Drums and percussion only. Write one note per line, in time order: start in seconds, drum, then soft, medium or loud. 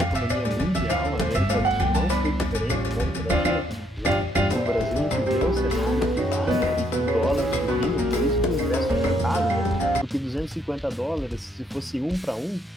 0.00 cowbell medium
0.00 high conga loud
0.00 maracas soft
0.15 cowbell medium
0.15 high conga soft
0.15 maracas medium
0.30 cowbell loud
0.30 high conga soft
0.30 low conga medium
0.30 claves medium
0.30 maracas loud
0.45 cowbell medium
0.45 high conga soft
0.45 maracas soft
0.60 cowbell medium
0.60 high conga medium
0.60 maracas soft
0.75 cowbell medium
0.75 high conga loud
0.75 maracas medium
0.90 cowbell loud
0.90 high conga soft
0.90 claves medium
0.90 maracas medium
1.05 high conga soft
1.05 maracas soft
1.20 cowbell medium
1.20 high conga loud
1.20 maracas soft
1.35 cowbell medium
1.35 high conga soft
1.35 claves medium
1.35 maracas medium
1.50 cowbell loud
1.50 high conga soft
1.50 maracas loud
1.65 high conga soft
1.65 maracas soft
1.80 cowbell medium
1.80 high conga medium
1.80 claves medium
1.80 maracas soft
1.95 cowbell medium
1.95 high conga medium
1.95 maracas medium
2.10 cowbell loud
2.10 high conga soft
2.10 maracas loud
2.25 high conga soft
2.25 claves medium
2.25 maracas soft
2.40 cowbell medium
2.40 high conga loud
2.40 maracas soft
2.55 cowbell medium
2.55 high conga soft
2.55 maracas medium
2.70 cowbell loud
2.70 high conga soft
2.70 low conga medium
2.70 claves medium
2.70 maracas loud
2.85 cowbell medium
2.85 high conga soft
2.85 maracas soft
3.00 cowbell medium
3.00 high conga medium
3.00 maracas soft
3.15 cowbell medium
3.15 high conga medium
3.15 maracas medium
3.30 cowbell loud
3.30 high conga loud
3.30 claves loud
3.30 maracas loud
3.45 cowbell loud
3.45 high conga loud
3.45 claves loud
3.45 maracas loud
4.05 cowbell loud
4.05 high conga loud
4.05 claves loud
4.05 maracas medium
4.35 cowbell loud
4.35 high conga loud
4.35 claves loud
4.35 maracas loud
4.51 high bongo medium
4.51 high conga soft
4.51 maracas medium
4.66 high conga soft
4.66 claves medium
4.66 maracas soft
4.81 high bongo medium
4.81 high conga medium
4.81 maracas soft
4.96 high bongo soft
4.96 high conga soft
4.96 maracas medium
5.11 high bongo medium
5.11 high conga soft
5.11 low conga medium
5.11 claves medium
5.11 maracas medium
5.26 high bongo soft
5.26 high conga soft
5.26 maracas soft
5.41 high bongo medium
5.41 low bongo medium
5.41 high conga soft
5.41 maracas soft
5.56 high bongo soft
5.56 maracas medium
5.71 high bongo medium
5.71 high conga soft
5.71 claves medium
5.71 maracas medium
5.86 high bongo soft
5.86 high conga soft
5.86 maracas soft
6.01 high bongo medium
6.01 high conga loud
6.01 maracas soft
6.16 high bongo soft
6.16 high conga soft
6.16 claves medium
6.16 maracas medium
6.32 high bongo medium
6.32 high conga soft
6.32 maracas medium
6.48 high conga soft
6.48 maracas soft
6.62 high bongo medium
6.62 low bongo medium
6.62 high conga soft
6.62 claves medium
6.62 maracas soft
6.77 high bongo soft
6.77 high conga medium
6.77 maracas medium
6.92 high bongo medium
6.92 high conga soft
6.92 maracas medium
7.08 high conga soft
7.08 claves medium
7.08 maracas soft
7.23 high bongo medium
7.23 high conga medium
7.23 maracas soft
7.38 high bongo soft
7.38 high conga soft
7.38 maracas medium
7.53 high bongo medium
7.53 high conga soft
7.53 low conga medium
7.53 claves medium
7.53 maracas medium
7.68 high bongo soft
7.68 high conga soft
7.68 maracas soft
7.83 high bongo medium
7.83 low bongo medium
7.83 high conga soft
7.83 maracas soft
7.98 high bongo soft
7.98 high conga medium
7.98 maracas medium
8.13 high bongo medium
8.13 high conga soft
8.13 claves medium
8.13 maracas medium
8.29 high bongo soft
8.29 high conga soft
8.29 maracas soft
8.43 high bongo medium
8.43 high conga loud
8.43 maracas soft
8.58 high bongo soft
8.58 high conga soft
8.58 claves medium
8.58 maracas medium
8.74 high bongo medium
8.74 high conga soft
8.74 maracas medium
8.89 high conga soft
8.89 maracas soft
9.04 high bongo medium
9.04 low bongo medium
9.04 high conga soft
9.04 claves medium
9.04 maracas soft
9.19 high bongo soft
9.19 high conga medium
9.19 maracas medium
9.35 high bongo medium
9.35 maracas medium
9.50 claves medium
9.50 maracas soft
9.65 high bongo medium
9.65 high conga medium
9.65 maracas soft
9.80 high bongo soft
9.80 maracas medium
9.95 high bongo medium
9.95 high conga soft
9.95 low conga medium
9.95 claves medium
9.95 maracas medium